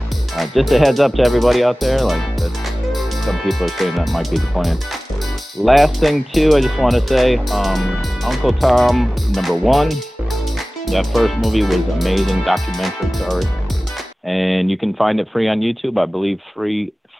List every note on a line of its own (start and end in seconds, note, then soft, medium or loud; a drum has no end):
0.00 0.26 A1 loud
0.00 cross-stick soft
0.12 kick loud
0.12 tambourine medium
0.29 0.37 C4 medium
0.29 0.37 E4 medium
0.29 0.37 G4 medium
0.29 0.37 A4 medium
0.29 cross-stick medium
0.29 closed hi-hat medium
0.29 tambourine medium
0.39 clap loud
0.39 closed hi-hat medium
0.39 tambourine soft
0.57 0.83 A1 loud
0.67 0.81 C4 medium
0.67 0.80 E4 medium
0.67 0.81 G4 medium
0.67 0.79 A4 medium
0.67 0.80 A4 medium
0.67 tambourine medium
0.85 0.92 A4 medium
0.85 closed hi-hat medium
0.85 tambourine soft
0.96 closed hi-hat medium
0.96 tambourine soft
1.14 1.51 A1 loud
1.24 1.43 A4 loud
1.24 cross-stick medium
1.24 tambourine loud
1.42 closed hi-hat medium
1.42 tambourine soft
1.53 clap loud
1.53 closed hi-hat medium
1.53 tambourine soft
1.81 2.24 A1 loud
1.81 tambourine loud
1.98 closed hi-hat medium
1.98 tambourine medium
2.09 2.28 C4 medium
2.09 2.28 E4 medium
2.09 2.28 G4 medium
2.09 2.28 A4 loud
2.09 closed hi-hat medium
2.09 tambourine soft
2.27 3.09 A1 medium
2.38 kick loud
2.38 tambourine medium
2.55 2.63 C4 medium
2.55 2.63 E4 medium
2.55 2.63 G4 medium
2.55 2.63 A4 medium
2.55 cross-stick medium
2.55 closed hi-hat medium
2.55 tambourine soft
2.66 clap loud
2.66 closed hi-hat medium
2.66 tambourine soft
2.83 2.92 C5 loud
2.94 4.05 C4 loud
2.94 4.05 E4 medium
2.94 4.05 G4 medium
2.94 4.05 A4 loud
2.94 3.06 C5 medium
2.94 tambourine medium
3.11 3.37 A1 loud
3.11 3.19 C5 medium
3.11 closed hi-hat medium
3.11 tambourine medium
3.22 closed hi-hat medium
3.22 tambourine soft
3.40 cross-stick medium
3.51 kick medium
3.51 tambourine medium
3.68 closed hi-hat medium
3.68 tambourine soft
3.79 clap loud
3.79 closed hi-hat medium
3.79 tambourine soft
3.97 4.34 A1 medium
3.97 kick loud
4.07 4.20 C4 medium
4.07 4.20 E4 medium
4.07 4.20 G4 medium
4.07 4.20 A4 medium
4.07 kick medium
4.07 tambourine medium
4.25 closed hi-hat medium
4.25 tambourine medium
4.36 4.79 G1 loud
4.36 4.48 B3 medium
4.36 4.48 D4 medium
4.36 4.48 G4 medium
4.36 4.48 B4 medium
4.36 kick loud
4.36 closed hi-hat medium
4.36 tambourine soft
4.64 kick loud
4.64 tambourine loud
4.81 4.89 B3 medium
4.81 4.89 D4 medium
4.81 4.90 G4 medium
4.81 4.89 B4 medium
4.81 cross-stick medium
4.81 closed hi-hat medium
4.81 tambourine soft
4.92 clap loud
4.92 closed hi-hat medium
4.92 tambourine soft
4.97 closed hi-hat soft
5.01 closed hi-hat soft
5.05 closed hi-hat soft
5.09 5.35 G1 loud
5.09 closed hi-hat soft
5.12 closed hi-hat soft
5.15 closed hi-hat soft
5.18 5.33 B3 medium
5.18 5.33 D4 medium
5.18 5.33 G4 medium
5.18 5.33 B4 medium
5.18 closed hi-hat soft
5.18 tambourine loud
5.38 closed hi-hat medium
5.38 tambourine medium
5.49 tambourine soft
5.67 6.04 G1 loud
5.77 cross-stick medium
5.77 tambourine medium
5.94 closed hi-hat medium
5.94 tambourine medium
6.06 clap loud
6.06 closed hi-hat medium
6.06 tambourine soft
6.34 6.77 G1 loud
6.34 tambourine loud
6.51 closed hi-hat medium
6.51 tambourine medium
6.62 6.81 B3 medium
6.62 6.81 D4 medium
6.62 6.81 G4 medium
6.62 6.81 B4 loud
6.62 closed hi-hat medium
6.62 tambourine soft
6.79 7.62 G1 medium
6.79 cross-stick soft
6.91 kick loud
6.91 tambourine medium
7.07 7.16 B3 medium
7.07 7.16 D4 medium
7.07 7.16 G4 medium
7.07 7.16 B4 medium
7.07 cross-stick medium
7.07 closed hi-hat medium
7.07 tambourine medium
7.19 clap loud
7.19 closed hi-hat soft
7.19 tambourine soft
7.47 8.58 B3 medium
7.47 8.58 D4 medium
7.47 8.58 G4 medium
7.47 8.58 B4 loud
7.47 tambourine loud
7.64 7.90 E1 loud
7.64 closed hi-hat medium
7.64 tambourine medium
7.75 closed hi-hat soft
7.75 tambourine soft
7.93 8.02 E1 loud
7.93 cross-stick medium
8.04 8.59 G1 loud
8.04 kick medium
8.04 tambourine loud
8.21 closed hi-hat medium
8.21 tambourine medium
8.32 clap loud
8.32 closed hi-hat medium
8.32 tambourine soft
8.49 kick loud
8.60 8.87 D2 loud
8.60 kick medium
8.60 tambourine medium
8.77 8.86 B3 medium
8.77 8.86 D4 medium
8.77 8.86 G4 medium
8.77 8.86 B4 loud
8.77 closed hi-hat medium
8.77 tambourine medium
8.89 9.32 A1 medium
8.89 9.01 C4 medium
8.89 9.01 E4 medium
8.89 9.01 G4 medium
8.89 9.01 A4 medium
8.89 kick loud
8.89 closed hi-hat medium
8.89 tambourine soft
9.06 cross-stick soft
9.17 kick loud
9.17 tambourine loud
9.34 9.42 C4 medium
9.34 9.42 E4 medium
9.34 9.42 G4 medium
9.34 9.42 A4 medium
9.34 cross-stick medium
9.34 closed hi-hat medium
9.34 tambourine soft
9.45 clap loud
9.45 closed hi-hat medium
9.45 tambourine soft
9.63 9.88 A1 loud
9.73 9.86 C4 medium
9.73 9.86 E4 medium
9.73 9.86 G4 medium
9.73 9.85 A4 medium
9.73 9.86 A4 medium
9.73 tambourine loud
9.91 9.98 A4 medium
9.91 closed hi-hat medium
9.91 tambourine medium
10.02 closed hi-hat medium
10.02 tambourine soft
10.19 10.57 A1 loud
10.30 10.48 A4 loud
10.30 cross-stick medium
10.30 tambourine medium
10.47 closed hi-hat medium
10.47 tambourine medium
10.59 clap loud
10.59 closed hi-hat medium
10.59 tambourine soft
10.76 10.83 E4 medium
10.87 11.30 A1 loud
10.87 10.98 E4 medium
10.87 tambourine medium
11.04 closed hi-hat medium
11.04 tambourine soft
11.14 11.34 C4 loud
11.14 11.33 D4 medium
11.14 11.34 E4 medium
11.14 11.34 G4 medium
11.14 11.34 A4 loud
11.14 closed hi-hat medium
11.14 tambourine soft
11.33 12.15 A1 medium
11.44 kick loud
11.44 tambourine loud
11.61 11.69 C4 medium
11.61 11.69 E4 medium
11.61 11.69 G4 medium
11.61 11.69 A4 medium
11.61 cross-stick medium
11.61 tambourine soft
11.72 11.83 E4 medium
11.72 clap loud
11.72 closed hi-hat soft
11.72 tambourine soft
11.89 11.96 E4 medium
12.00 13.11 C4 loud
12.00 13.11 E4 medium
12.00 13.11 G4 medium
12.00 13.11 A4 loud
12.00 tambourine medium
12.17 12.43 A1 loud
12.17 closed hi-hat medium
12.17 tambourine medium
12.28 closed hi-hat medium
12.28 tambourine soft
12.46 cross-stick medium
12.57 kick medium
12.57 tambourine loud
12.74 closed hi-hat medium
12.74 tambourine soft
12.85 clap loud
12.85 closed hi-hat medium
12.85 tambourine soft
13.02 13.40 A1 medium
13.02 13.10 E4 medium
13.02 kick loud
13.13 13.26 C4 medium
13.13 13.26 E4 medium
13.13 13.25 E4 medium
13.13 13.26 G4 medium
13.13 13.26 A4 medium
13.13 kick medium
13.13 tambourine loud
13.31 closed hi-hat medium
13.31 tambourine soft
13.42 13.85 G1 medium
13.42 13.54 B3 medium
13.42 13.54 D4 medium
13.42 13.54 G4 medium
13.42 13.54 B4 medium
13.42 kick loud
13.42 closed hi-hat medium
13.42 tambourine soft
13.59 cross-stick soft
13.70 kick loud
13.70 tambourine medium
13.87 13.95 B3 medium
13.87 13.95 D4 medium
13.87 13.95 G4 medium
13.87 13.95 B4 loud
13.87 cross-stick medium
13.87 closed hi-hat medium
13.87 tambourine soft
13.98 clap loud
13.98 closed hi-hat medium
13.98 tambourine soft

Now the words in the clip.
uh, just a heads up to everybody out there, like that's some people are saying that might be the plan. Last thing too, I just want to say, um, Uncle Tom number one, that first movie was amazing documentary. Sorry, and you can find it free on YouTube, I believe, free